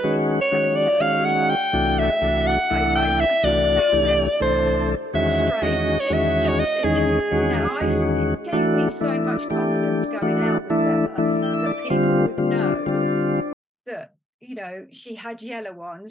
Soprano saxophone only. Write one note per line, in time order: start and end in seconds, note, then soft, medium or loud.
0.00 0.13 B4 medium
0.41 0.77 C#5 medium
0.76 1.02 D5 medium
1.01 1.27 F5 medium
1.25 1.51 F#5 medium
1.50 2.00 G5 loud
1.99 2.49 E5 medium
2.47 2.95 F#5 medium
2.95 3.22 G5 medium
3.20 3.46 E5 medium
3.44 4.41 D5 medium
4.42 4.92 C5 medium
5.15 5.65 E5 medium
5.63 6.02 D#5 medium
6.00 6.15 C#5 medium
6.13 6.50 E5 medium
6.48 6.61 C#5 medium
6.59 6.86 D#5 medium
6.84 8.29 G#4 medium